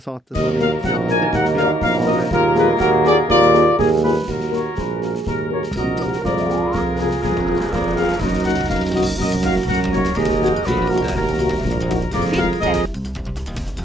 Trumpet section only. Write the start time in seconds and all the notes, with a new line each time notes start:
0.35 D#5
0.60 F5
0.84 F#5
1.10 G#5
1.35 F#5
1.58 F5
1.82 F5
2.06 D#5
2.32 A#4
2.57 B4
2.80 A#4
3.05 D5
3.30 D5
3.78 G#4
4.03 B4
4.29 A#4
4.55 C#5
4.80 B4
5.04 A#4
5.27 A#4
5.53 C#5
5.76 D#5
6.00 A#4
6.24 D5
6.73 A#4
6.99 G#4
7.24 G#4
7.73 D5
7.97 F5
8.20 D#5
8.45 F#5
8.70 F5
8.95 D#5
9.20 D#5
9.43 F5
9.68 F#5
9.93 C#5
10.17 D#5
10.66 B4
10.89 A#4
11.15 A#4
12.13 D5
12.37 F5
12.61 D#5